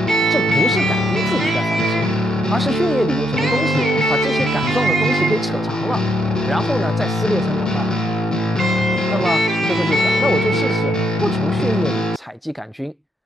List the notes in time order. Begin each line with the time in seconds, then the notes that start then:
0.07 A2 E3 A4
0.48 A2 E3 A4
0.71 A2 F#3
0.77 G4
1.13 A2 F#3 E4
1.37 A2 E3 E4
1.78 A2 E3
2.02 A2 F#3
2.44 A2 F#3
2.67 D3 A3
3.09 D3 A3
3.33 D3 B3
3.38 C5
3.74 D3 B3
3.86 A4
3.97 D3 A3
4.02 A4
4.24 G4
4.40 D3 A3
4.47 E4
4.63 D3 B3
4.67 F4
5.04 D3 B3
5.28 A2 E3
5.69 A2 E3
5.94 A2 F#3
6.35 A2 F#3
6.59 A2 E3
7.00 A2 E3
7.24 A2 F#3
7.66 A2 F#3
7.90 A2 E3
8.31 A2 E3
8.56 A2 F#3
8.60 C5
8.97 A2 F#3
9.21 A2 E3
9.26 A4
9.48 G4
9.63 A2 E3
9.70 E4
9.87 A2 F#3
9.92 A4
10.28 A2 F#3
10.53 A2 E3
10.94 A2 E3
11.19 A2 F#3
11.60 A2 F#3
11.85 A2 E3